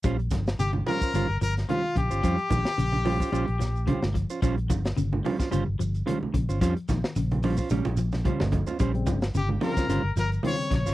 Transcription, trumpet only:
X:1
M:4/4
L:1/8
Q:"Swing 16ths" 1/4=110
K:Bbdor
V:1 name="Trumpet"
z2 G B2 B F G- | G6- G z | z8 | z8 |
z2 G B2 B d d |]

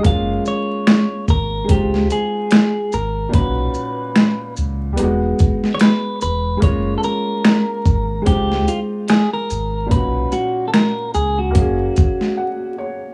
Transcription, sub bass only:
X:1
M:4/4
L:1/8
Q:"Swing 16ths" 1/4=73
K:F#
V:1 name="Sub bass" clef=bass
F,,, z2 G,,, C,, z2 G,,, | B,,, z2 C,, =E,,, z2 E,,, | F,,, z2 G,,, C,, z2 G,,, | B,,, z2 C,, F,,, z3 |]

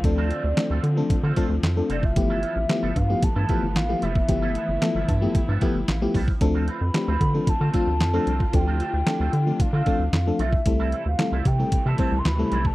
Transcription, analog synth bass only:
X:1
M:4/4
L:1/16
Q:1/4=113
K:Ddor
V:1 name="Analog synth bass" clef=bass
D,,3 D,, z D,, D,2 D, D, z D,, F,,2 F,,,2 | G,,,3 A,,, z G,,, G,,2 G,, G,, z G,,, A,,,2 F,,,2 | G,,,3 G,,, z G,,, G,,2 G,, G,, z G,,, A,,,2 C,,2 | D,,3 F,, z D,, D,2 D, D, z D,, F,,2 C,,2 |
D,,3 D,, z D,, D,2 D, D, z D,, F,,2 B,,,2 | C,,3 D,, z C,, C,2 C, C, z C,, D,,2 B,,,2 |]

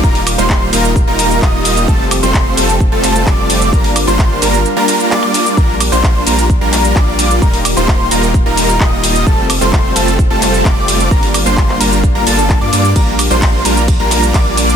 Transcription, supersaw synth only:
X:1
M:4/4
L:1/16
Q:1/4=130
K:Bb
V:1 name="Supersaw synth"
[G,B,EFB] z2 [G,B,EFc]3 [G,B,EFB] z2 [G,B,EFB]3 z4 | [G,A,CFA] z2 [G,A,CFc]3 [G,A,CFA] z2 [G,A,CFA]3 [G,CFd]4 | [G,B,DFB] z2 [G,B,DFc]3 [G,B,DFB] z2 [G,B,DFB]3 [G,B,DFd]4 | [G,B,DFB] z2 [G,B,DFc]3 [G,B,DFB] z2 [G,B,DFB]3 [G,B,DFd]4 |
[G,B,EFB] z2 [G,B,EFc]3 [G,B,EFB] z2 [G,B,EFB]3 [G,B,Ee]4 | [G,A,CFA] z2 [G,A,CFc]3 [G,A,CFA] z2 [G,A,CFA]3 [G,A,CFd]4 | [G,B,DF] z2 [G,B,DFc]3 [G,B,DFB] z2 [G,B,DFB] [G,B,DFA]3 [G,B,DFd] [G,B,DFd] z | [G,B,DFB] z2 [G,B,DFc]3 [G,B,DFB] z2 [G,B,DFB]3 [G,B,DF]4 |]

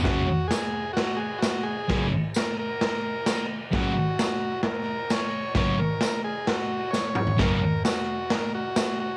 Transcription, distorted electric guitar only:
X:1
M:4/4
L:1/8
Q:1/4=131
K:F#
V:1 name="Distorted electric guitar" clef=bass
[F,,C,F,] z6 z | [F,,C,F,] z6 z | [F,,C,F,] z6 z | [F,,C,F,] z6 z |
[F,,C,F,] z6 z |]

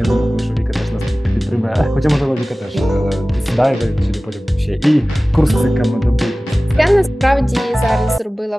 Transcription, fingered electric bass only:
X:1
M:4/4
L:1/16
Q:"Swing 16ths" 1/4=88
K:Am
V:1 name="Fingered electric bass" clef=bass
A,,,4 A,,,2 z G,,3 A,,,3 z3 | G,,,4- G,,, z G,,, G,, z2 G,,,2 z G,,, ^G,,,2 | A,,,2 z B,,, z2 A,,,4 z C,, z B,,, _B,,,2 |]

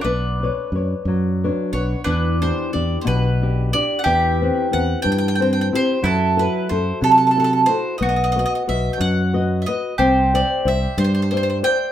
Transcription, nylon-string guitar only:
X:1
M:6/8
L:1/8
Q:3/8=61
K:Bm
V:1 name="Nylon-string guitar"
B, [Bcd] [Bcd] F, [DBc] [Bcf] | [K:Em] E, [DEG] [DEG] B,, [DEG] [DEG] | E, [CEB] [CEB] E, [CEc] [CEG] | F, [EFA] [EFA] F, [EFA] [EFA] |
B, [FB^d] [FBd] F, [FBd] [FBd] | C [cde] [cde] G, [cde] [cde] |]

